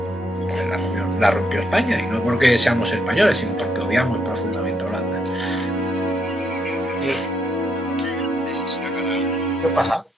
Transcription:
Already playing: cello section F#2, ambient pad B3 C#4 E4, glass harmonica A#4 A#5
8.33 cello section F#2, ambient pad F#3

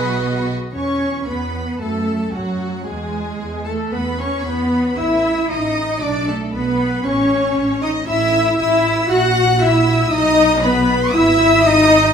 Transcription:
Already playing: double bass section B1, french horn section B3, cello section B3, violin section F#4 D#5 B6, viola section G#4, trumpet section B4, flute section B5
0.72 double bass section E2, french horn section C#4, cello section C#4, viola section C#4, violin section C#5 C#6, flute section C#5
1.26 double bass section E2, cello section B3, french horn section B3, viola section B3, flute section B4, violin section B4 B5
1.79 double bass section F#2, french horn section A3, cello section A3, viola section A3, violin section A4 A5, flute section A4
2.32 double bass section F#2, cello section F#3, viola section F#3, french horn section F#3, flute section F#4, violin section F#4 F#5
2.84 double bass section E2, french horn section G#3, cello section G#3, viola section G#3, violin section G#4 G#5, flute section G#4
3.39 double bass section E2
3.64 french horn section A3, cello section A3, viola section A3, flute section A4, violin section A4 A5
3.92 double bass section E2, french horn section B3, cello section B3, viola section B3, flute section B4, violin section B4 B5
4.18 cello section C#4, french horn section C#4, viola section C#4, violin section C#5 C#6, flute section C#5
4.43 double bass section E2, french horn section B3, cello section B3, viola section B3, violin section B4 B5, flute section B4
4.96 double bass section A1, viola section E4, french horn section E4, cello section E4, flute section E5, violin section E5 E6
5.48 double bass section A1, french horn section D#4, cello section D#4, viola section D#4, flute section D#5, violin section D#5 D#6
6.01 double bass section B1, french horn section D4, viola section D4, cello section D4, violin section D5 D6, flute section D5
6.27 viola section A3, cello section A3, french horn section A3, violin section A4 A5, flute section A4
6.53 double bass section B1, cello section B3, viola section B3, french horn section B3, flute section B4, violin section B4 B5
7.03 double bass section A1, french horn section C#4, cello section C#4, viola section C#4, flute section C#5, violin section C#5 C#6
7.56 double bass section A1
7.81 french horn section D#4, cello section D#4, viola section D#4, violin section D#5 D#6, flute section D#5
8.06 double bass section A1, french horn section E4, viola section E4, cello section E4, violin section E5 E6, flute section E5
8.57 double bass section A1, french horn section E4, cello section E4, viola section E4, flute section E5, violin section E5 E6
9.08 double bass section A#1, french horn section F#4, viola section F#4, cello section F#4, violin section F#5 F#6, flute section F#5
9.60 cello section E4, french horn section E4, viola section E4, violin section E5 E6, flute section E5
10.09 double bass section B1, french horn section D#4, cello section D#4, viola section D#4, flute section D#5, violin section D#5 D#6
10.61 french horn section B3, cello section B3, viola section B3, violin section B4 B5, flute section B4
11.13 double bass section G#1, viola section E4, cello section E4, french horn section E4, flute section E5, violin section E5 E6
11.65 french horn section D#4, cello section D#4, viola section D#4, flute section D#5, violin section D#5 D#6

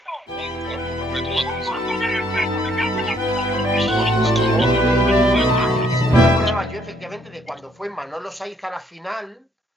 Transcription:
0.28 double bass section E1, cello section E2, french horn section B3 E4, bassoon B3, viola section E4, clarinet E4, trumpet G4, violin section G4 B4 G5, oboe G4, flute B5
0.41 violin section E4 G4 B5
0.53 violin section G4 B4 G5
0.65 violin section E4 G4 B5, oboe A4, trumpet A4
0.77 violin section G4 B4 G5, trumpet B4, oboe B4
0.89 violin section E4 G4 B5
1.01 viola section G4, violin section G4 B4 G5, trumpet D5, oboe D5
1.13 violin section E4 G4 B5
1.26 violin section G4 B4 G5
1.38 violin section E4 G4 B5, trumpet C5, oboe C5
1.49 violin section G4 B4 G5, trumpet B4, oboe B4
1.62 violin section E4 G4 B5
1.73 double bass section F#1, cello section F#2, clarinet D#4, french horn section D#4, viola section F#4, violin section F#4 B4 A5, trumpet A4, oboe A4
1.86 violin section D#4 A4 B5
1.98 violin section F#4 B4 A5
2.10 violin section D#4 A4 B5
2.21 violin section F#4 B4 A5
2.34 violin section D#4 A4 B5
2.46 viola section D#4, violin section F#4 B4 A5
2.58 violin section D#4 A4 B5
2.69 viola section D#4, violin section F#4 B4 A5
2.83 violin section D#4 A4 B5
2.93 viola section F#4, violin section F#4 B4 A5
3.05 violin section D#4 A4 B5
3.17 double bass section G1, cello section G2, bassoon B3, french horn section B3 E4, clarinet E4, viola section E4, violin section G4 B4 G5, trumpet B4, oboe B4, flute B5
3.30 violin section E4 G4 B5
3.42 violin section G4 B4 G5
3.53 violin section E4 G4 B5, oboe C5, trumpet C5
3.64 violin section G4 B4 G5, oboe D5, trumpet D5
3.77 violin section E4 G4 B5
3.87 double bass section A1, cello section A2, bassoon A3, french horn section C4, viola section F#4, violin section F#4 C5 F#5, oboe F#5, trumpet F#5, flute C6
4.02 violin section E4 A4 A5
4.13 violin section F#4 C5 F#5
4.24 violin section E4 A4 A5, oboe D5, trumpet D5
4.36 violin section F#4 C5 F#5, oboe C5, trumpet C5
4.49 violin section E4 A4 A5
4.61 double bass section B1, cello section B2, timpani B2, bassoon G3, french horn section G3, viola section G4, violin section G4 B4 E5, trumpet B4, oboe B4, flute B5
4.73 violin section E4 G4 G5
4.85 violin section G4 B4 E5
4.99 violin section E4 G4 G5
5.10 violin section G4 B4 E5, trumpet D5, oboe D5
5.23 violin section E4 G4 G5
5.35 timpani B2, french horn section A3 F#4, bassoon A3, viola section D#4, violin section D#4 B4 B5, clarinet F#4, trumpet D#5, oboe D#5
5.43 timpani B2
5.48 timpani B2, violin section F#4 A4 A5
5.59 timpani B2, violin section D#4 B4 B5
5.67 timpani B2
5.74 timpani B2, violin section F#4 A4 A5
5.84 timpani B2, violin section D#4 B4
5.89 timpani B2, violin section B5
6.00 timpani B2, violin section F#4 A4 A5
6.13 double bass section E1, cello section E2, timpani E2, bassoon G3, french horn section B3 E4, viola section E4, clarinet G4, violin section B4 E5, oboe E5, trumpet G5, flute B5

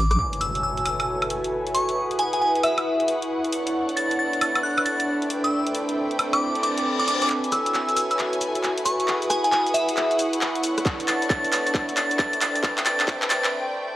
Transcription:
Already playing: wobble bass A1
0.11 synth bell D6, cross-stick, closed hi-hat, shaker
0.19 violin section E4 A4 B4 C#5 G#5, analog synth pad F#4, synth bell D6, impact
0.33 closed hi-hat
0.41 synth bell E6, open hi-hat
0.49 analog synth pad B4
0.55 analog synth pad A4, closed hi-hat
0.63 synth bell E6
0.77 closed hi-hat
0.85 synth bell E6, open hi-hat, high woodblock
0.97 analog synth pad G#5, synth bell E6, closed hi-hat, high woodblock
1.02 analog synth pad E5
1.22 closed hi-hat, high woodblock
1.30 open hi-hat
1.44 closed hi-hat
1.67 closed hi-hat
1.74 synth bell C#6, open hi-hat
1.89 closed hi-hat
1.97 analog synth pad E4, violin section G#4 F#5 D#6
2.11 closed hi-hat
2.16 analog synth pad F#5, synth bell G#5, open hi-hat
2.33 synth bell G#5, closed hi-hat
2.42 synth bell G#5
2.55 analog synth pad C#6, closed hi-hat
2.63 synth bell E5, analog synth pad D#6, open hi-hat, high woodblock
2.78 closed hi-hat, high woodblock
3.00 closed hi-hat
3.08 open hi-hat
3.22 closed hi-hat
3.44 closed hi-hat
3.52 violin section B3 A4 C#5 D5, analog synth pad D4, open hi-hat
3.67 closed hi-hat
3.75 analog synth pad A4
3.89 closed hi-hat
3.97 synth bell A6, open hi-hat
4.11 closed hi-hat
4.19 synth bell A6
4.33 analog synth pad E5 B5, closed hi-hat
4.41 synth bell A6, open hi-hat, high woodblock
4.55 synth bell A6, closed hi-hat, high woodblock
4.63 synth bell F#6
4.77 synth bell F#6, closed hi-hat, high woodblock
4.85 synth bell A6, open hi-hat
5.00 synth bell A6, closed hi-hat
5.22 closed hi-hat
5.30 violin section A3 E4 B4 C5 G5, open hi-hat
5.44 synth bell E6, closed hi-hat
5.66 analog synth pad C4, closed hi-hat
5.75 open hi-hat
5.89 closed hi-hat
6.11 closed hi-hat
6.19 analog synth pad G5, open hi-hat, high woodblock
6.33 synth bell D6, closed hi-hat, high woodblock
6.41 reverse cymbal
6.55 closed hi-hat
6.63 synth bell D6, open hi-hat
6.78 closed hi-hat
6.99 synth bell D6, closed hi-hat
7.08 synth bell D6, open hi-hat
7.22 synth bell D6, closed hi-hat
7.30 violin section E4 A4 B4 C#5 G#5, analog synth pad F#4, clap, shaker
7.44 analog synth pad E5, closed hi-hat, shaker
7.52 synth bell E6, cross-stick, open hi-hat, shaker
7.66 closed hi-hat, shaker
7.74 synth bell E6, clap, shaker
7.89 closed hi-hat, shaker
7.96 synth bell E6, open hi-hat, shaker
8.11 analog synth pad G#5, synth bell E6, closed hi-hat, shaker
8.19 clap, shaker
8.33 closed hi-hat, shaker
8.41 open hi-hat, shaker
8.55 closed hi-hat, shaker
8.63 clap, shaker
8.78 closed hi-hat
8.85 synth bell C#6, cross-stick, open hi-hat, shaker
9.00 closed hi-hat, shaker
9.08 analog synth pad E4, violin section G#4 F#5 D#6, clap, shaker
9.22 closed hi-hat, shaker
9.30 synth bell G#5, cross-stick, open hi-hat, shaker
9.44 synth bell G#5, analog synth pad D#6, closed hi-hat, shaker
9.49 synth bell G#5, analog synth pad C#6, clap, shaker
9.67 closed hi-hat, shaker
9.74 synth bell E5, open hi-hat, shaker
9.79 analog synth pad F#5
9.89 closed hi-hat, shaker
9.97 clap, shaker
10.11 closed hi-hat, shaker
10.19 open hi-hat, shaker
10.33 closed hi-hat, shaker
10.41 clap, shaker
10.55 closed hi-hat
10.63 violin section B3 A4 C#5 D5, analog synth pad D4, open hi-hat, shaker
10.78 cross-stick, closed hi-hat, shaker
10.86 kick, clap, shaker
10.99 analog synth pad A4, closed hi-hat, shaker
11.08 synth bell A6, clap, open hi-hat, shaker
11.22 closed hi-hat, shaker
11.30 synth bell A6, kick, clap, shaker
11.45 analog synth pad E5, closed hi-hat, shaker
11.52 synth bell A6, clap, open hi-hat, shaker
11.66 synth bell A6, closed hi-hat, shaker
11.74 kick, clap, shaker
11.89 closed hi-hat, shaker
11.96 synth bell A6, clap, open hi-hat, shaker
12.11 closed hi-hat, shaker
12.19 synth bell A6, kick, clap, shaker
12.33 closed hi-hat
12.41 violin section A3 B4 C5 G5, synth bell A6, clap, open hi-hat, shaker
12.55 synth bell A6, closed hi-hat, shaker
12.63 kick, clap, shaker
12.68 analog synth pad C4
12.78 clap, closed hi-hat, shaker
12.86 synth bell A6, clap, open hi-hat, shaker
13.00 clap, closed hi-hat, shaker
13.08 kick, clap, shaker
13.22 clap, closed hi-hat, shaker
13.30 synth bell A6, clap, open hi-hat, shaker
13.44 clap, closed hi-hat, shaker

